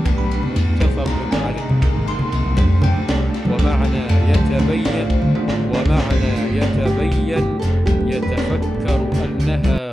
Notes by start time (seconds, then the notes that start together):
Already playing: E3 B3 D4 G4 A5
0.04 A3 D4 G4 B4, kick, ride, low conga
0.18 B1 B5
0.31 ride, low conga
0.43 low conga
0.56 E2, ride, low conga
0.69 E2
0.80 C2 C3 G#3 A#3 D#4 G#4 C5, kick, ride, high conga, low conga
1.06 C2 A#5, snare, ride, low conga
1.31 G#1 A#3 D#4 G#4 D#5 G#5, snare, ride, low conga
1.58 A#5, ride
1.69 C3, high conga, low conga
1.82 A#3 D#4 G#4 A#4, kick, ride, low conga
1.95 G#1
2.07 C6, ride, low conga
2.19 muted fingered electric bass stroke, low conga
2.32 C2, ride, low conga
2.46 C2
2.56 F2 F3 A3 D4 G4 A4 C5, kick, ride, high conga, low conga
2.82 F2 G5, ride, low conga
2.96 muted fingered electric bass stroke
3.08 C2 A3 D4 G4 D5, snare, ride, low conga
3.34 snare, ride
3.45 F3, high conga, low conga
3.58 A3 D4 G4 C5, muted fingered electric bass stroke, kick, snare, ride, low conga
3.72 C2
3.83 ride, low conga
3.95 low conga
4.08 F2 A4 D5 F5 A5, ride, low conga
4.23 F2
4.33 D2 D3 A3 C4 D4 F4 G4 C5, kick, ride, high conga
4.59 D2, snare, ride, low conga
4.71 low conga
4.84 A1 A3 D4 F4 G4 C5 D5 F5, snare, ride
4.98 low conga
5.10 F4 C5 D5 F5, kick, ride
5.22 D3, high conga, low conga
5.35 A3 D4 G4 C5, muted fingered electric bass stroke, high tom, low conga
5.48 A1, snare
5.73 muted fingered electric bass stroke, snare
5.85 D2, kick, low conga
5.98 A1, snare
6.10 G1 G3 A3 C4 D4 F4 G4 C5, kick, crash, high conga
6.23 low conga
6.36 closed hi-hat
6.49 G1
6.60 A3 D4 G4 C5, snare, closed hi-hat
6.74 G1, low conga
6.85 G4, snare, closed hi-hat, low conga
6.99 C2, high conga
7.11 A3 D4 G4 C5, kick, closed hi-hat
7.36 G1 G4, closed hi-hat, low conga
7.59 F1 A4, snare, closed hi-hat, low conga
7.86 E1 E3 A3 B3 D4 G4 B4, kick, closed hi-hat, high conga
8.01 low conga
8.12 closed hi-hat
8.22 E1 B4
8.37 A3 D4 G4 D5, snare, closed hi-hat
8.50 E1, low conga
8.62 A4, closed hi-hat
8.74 A1, high conga
8.87 A3 D4 G4 D5, kick, snare, closed hi-hat
9.01 low conga
9.12 E1, snare, closed hi-hat, low conga
9.38 D2, closed hi-hat, low conga
9.63 D2 D3 G3 C4 F4 A4, kick, closed hi-hat, high conga